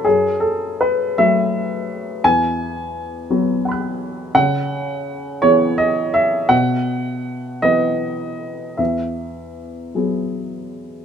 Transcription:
<<
  \new Staff \with { instrumentName = "Upright piano" } { \time 6/8 \key e \major \tempo 4. = 55 << { r2. | r2 <fis'' b'' fis'''>4 | r2. | r2. |
r2. | } \\ { gis'8 a'8 b'8 e''4. | gis''2. | fis''4. cis''8 dis''8 e''8 | fis''4. dis''4. |
e''4. r4. | } >> }
  \new Staff \with { instrumentName = "Upright piano" } { \clef bass \time 6/8 \key e \major fis,4. <fis a fis'>4. | e,4. <fis b fis'>4. | cis4. <e b gis'>4. | b,4. <e b b'>4. |
e,4. <fis b gis'>4. | }
>>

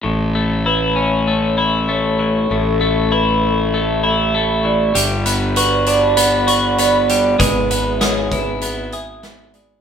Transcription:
<<
  \new Staff \with { instrumentName = "Ambient pad" } { \time 4/4 \key a \major \tempo 4 = 98 << { cis'''1~ | cis'''1 | b''1~ | b''1 | } \\ { <a' e''>1~ | <a' e''>1 | <d'' fis''>1 | <gis' b' e''>1 | } >> }
  \new Staff \with { instrumentName = "Vibraphone" } { \time 4/4 \key a \major r4 b'8 cis''4 r8 cis''4 | a'4 b'8 a'4 e''4 d''8 | r4 b'8 d''4 r8 d''4 | b'4 cis''8 b'4 e''4 d''8 | }
  \new Staff \with { instrumentName = "Clean electric guitar" } { \time 4/4 \key a \major a,8 a8 e'8 cis'8 a8 e'8 a8 e8 | a,8 a8 e'4 a8 e'8 a8 e8 | g8 b8 fis'8 d'8 b8 fis'8 b8 g8 | gis8 b8 gis'8 e'8 b8 gis'8 b8 gis8 | }
  \new Staff \with { instrumentName = "Fingered electric bass" } { \clef bass \time 4/4 \key a \major a,,1 | a,,1 | g,,1 | gis,,1 | }
  \new DrumStaff \with { instrumentName = "Drums" } \drummode { \time 4/4 r4 r4 r4 r4 | r4 r4 r4 r4 | hh8 hh8 hh8 hh8 hh8 hh8 hh8 hh8 | <hh bd>8 hh8 <hh sn>8 <hh bd>8 hh8 hh8 <hh sn>8 hh8 | }
>>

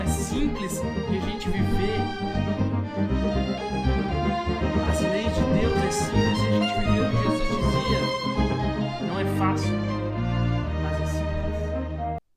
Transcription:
<<
  \new Staff \with { instrumentName = "Violin section" } { \time 3/4 \key ees \major \tempo 4 = 118 g''8 aes''8 c'''8 bes''8 aes''4 | g''4. ees''8 c''8 d''8 | ees''8 f''8 aes''8 g''8 f''4 | ees''4. c''8 g''8 aes''8 |
bes''8 c'''8 f'''8 ees'''8 des'''4 | c'''4. aes''8 ees''8 f''8 | g''8 bes''8 d'''8 c'''8 f''4 | ees''2~ ees''8 r8 | }
  \new Staff \with { instrumentName = "Flute" } { \time 3/4 \key ees \major r2. | r2. | r2. | r2. |
r2. | r2. | r2. | r2 ees''8 f''8 | }
  \new Staff \with { instrumentName = "Violin section" } { \time 3/4 \key ees \major g'8 aes'8 c''8 bes'8 aes'4 | g'4. ees'8 c'8 d'8 | ees'8 f'8 aes'8 g'8 f'4 | ees'4. c'8 g'8 aes'8 |
bes'8 c''8 f''8 ees''8 des''4 | c''4. aes'8 ees'8 f'8 | g'8 bes'8 d''8 c''8 f'4 | ees'2~ ees'8 r8 | }
  \new Staff \with { instrumentName = "Viola section" } { \clef bass \time 3/4 \key ees \major << { ees'16 bes16 g16 ees'16 r16 g16 ees'16 bes16 aes16 d'16 r16 aes16 | ees'16 bes16 g16 ees'16 r16 g16 ees'16 bes16 g16 ees'16 r16 g16 | c'16 g16 ees16 c'16 r16 ees16 c'16 g16 f16 b16 r16 f16 | c'16 g16 ees16 c'16 r16 ees16 c'16 g16 ees16 c'16 r16 ees16 |
ees'16 c'16 aes16 ees'16 r16 aes16 ees'16 c'16 bes16 ees'16 r16 bes16 | ees'16 c'16 aes16 ees'16 r16 aes16 ees'16 c'16 aes16 ees'16 r16 aes16 | ees'4 f'8 ees'8 d'4 | ees'4 g8 aes8 c'8 bes8 | } \\ { bes16 g16 ees16 bes16 r16 ees16 bes16 g16 f16 bes16 r16 f16 | bes16 g16 ees16 bes16 r16 ees16 bes16 g16 ees16 bes16 r16 ees16 | g16 ees16 c16 g16 r16 c16 g16 ees16 d16 g16 r16 d16 | g16 ees16 c16 g16 r16 c16 g16 ees16 c16 g16 r16 c16 |
aes16 ees16 c16 aes16 r16 c16 aes16 ees16 des16 g16 r16 des16 | aes16 ees16 c16 aes16 r16 c16 aes16 ees16 c16 aes16 r16 c16 | g4 f4 f4 | g4 r2 | } >> }
  \new Staff \with { instrumentName = "Cello section" } { \clef bass \time 3/4 \key ees \major ees,16 ees,16 ees,16 ees,16 r16 ees,16 ees,16 ees,16 f,16 f,16 r16 f,16 | g,16 g,16 g,16 g,16 r16 g,16 g,16 g,16 g,16 g,16 r16 g,16 | c,16 c,16 c,16 c,16 r16 c,16 c,16 c,16 d,16 d,16 r16 d,16 | ees,16 ees,16 ees,16 ees,16 r16 ees,16 ees,16 ees,16 ees,16 ees,16 r16 ees,16 |
aes,16 aes,16 aes,16 aes,16 r16 aes,16 aes,16 aes,16 bes,16 bes,16 r16 bes,16 | c16 c16 c16 c16 r16 c16 c16 c16 c16 c16 r16 c16 | g,4 aes,4 bes,4 | ees2~ ees8 r8 | }
  \new Staff \with { instrumentName = "Double bass section" } { \clef bass \time 3/4 \key ees \major ees,16 r16 ees,16 r8. ees,16 r16 f,,16 r8. | g,,16 r16 g,,16 r8. g,,16 r16 g,,16 r8. | c,16 r16 c,16 r8. c,16 r16 d,16 r8. | ees,16 r16 ees,16 r8. ees,16 r16 ees,16 r8. |
aes,,16 r16 aes,,16 r8. aes,,16 r16 bes,,16 r8. | c,16 r16 c,16 r8. c,16 r16 c,16 r8. | g,,4 aes,,4 bes,,4 | ees,2~ ees,8 r8 | }
>>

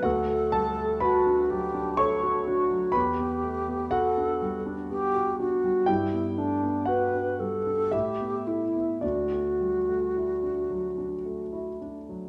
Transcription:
<<
  \new Staff \with { instrumentName = "Alto flute" } { \time 3/4 \key d \major \tempo 4 = 61 a'4 fis'8 g'8 a'8 fis'8 | g'4 a'8 r8 g'8 fis'8 | e'8 d'8 b'8 a'8 g'8 e'8 | fis'2~ fis'8 r8 | }
  \new Staff \with { instrumentName = "Grand piano" } { \time 3/4 \key d \major <fis' fis''>8 <a' a''>8 <b' b''>4 <cis'' cis'''>4 | <b' b''>4 <fis' fis''>2 | <g' g''>4 <fis' fis''>4 <e' e''>4 | <d' d''>2~ <d' d''>8 r8 | }
  \new Staff \with { instrumentName = "Grand piano" } { \time 3/4 \key d \major d,16 a16 g16 a16 fis'16 d'16 fis16 d'16 a16 fis'16 d'16 fis16 | e,16 b16 a16 b8 d'16 g16 d'16 b16 fis'16 d'16 g16 | g,16 b16 a16 b8 d'16 g16 d'16 a,16 b16 a16 b16 | d,16 a16 g16 a16 e'16 d'16 fis16 d'16 a16 e'16 d'16 fis16 | }
>>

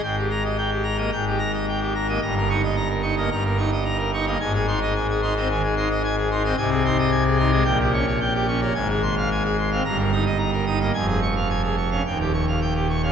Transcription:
<<
  \new Staff \with { instrumentName = "Pipe organ" } { \time 4/4 \key ees \mixolydian \tempo 4 = 110 g''16 g'16 bes''16 ees''16 g''16 g'16 bes''16 ees''16 g''16 g'16 bes''16 ees''16 g''16 g'16 bes''16 ees''16 | bes''16 bes'16 des'''16 ees''16 bes''16 bes'16 des'''16 ees''16 bes''16 bes'16 des'''16 ees''16 bes''16 bes'16 des'''16 ees''16 | aes''16 aes'16 c'''16 ees''16 aes''16 aes'16 c'''16 ees''16 aes''16 aes'16 c'''16 ees''16 aes''16 aes'16 c'''16 ees''16 | aes''16 aes'16 c'''16 ees''16 aes''16 aes'16 c'''16 ees''16 g''16 g'16 des'''16 des''16 g''16 g'16 des'''16 des''16 |
aes''16 aes'16 c'''16 f''16 aes''16 aes'16 c'''16 f''16 bes''16 bes'16 ees'''16 ees''16 bes''16 bes'16 ees'''16 ees''16 | aes''16 aes'16 des'''16 f''16 aes''16 aes'16 des'''16 f''16 g''16 g'16 des'''16 f''16 g''16 g'16 des'''16 f''16 | }
  \new Staff \with { instrumentName = "Pipe organ" } { \time 4/4 \key ees \mixolydian << { aes,4.~ aes,16 bes16 aes,4.~ aes,16 bes16 | g,8 ees'16 r8. ees'16 bes16 g,8 ees'16 r8. ees'16 bes16 | aes,8 ees'16 r8. ees'16 c'16 ees16 r16 ees'16 r8. ees'16 c'16 | c8 ees'16 r8. ees'16 aes16 bes,8 des'16 r8. des'16 bes16 |
aes,4.~ aes,16 c'16 g,8 ees'16 r8. ees'16 bes16 | f,4.~ f,16 des'16 ees,4.~ ees,16 des'16 | } \\ { aes,,2 aes,,2 | g,,2 g,,2 | aes,,1 | c,2 bes,,2 |
aes,,2 g,,2 | f,,2 ees,,2 | } >> }
>>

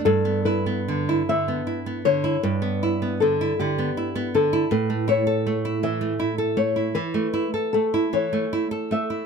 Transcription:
<<
  \new Staff \with { instrumentName = "Nylon-string guitar" } { \time 12/8 \key e \dorian \tempo 4. = 52 a'8 b'4 e''4 cis''8 b'4 a'8 g'4 a'8 | b'8 cis''4 e''4 cis''8 b'4 a'8 cis''4 e''8 | }
  \new Staff \with { instrumentName = "Nylon-string guitar" } { \time 12/8 \key e \dorian g,16 b16 e'16 b16 d16 e'16 d16 b16 e'16 b16 d16 e'16 g,16 b16 e'16 b16 d16 e'16 d16 b16 e'16 b16 d16 e'16 | a,16 a16 e'16 a'16 a16 e'16 e16 a16 e'16 a'16 a16 e'16 e16 a16 e'16 a'16 a16 e'16 e16 a16 e'16 a'16 a16 e'16 | }
>>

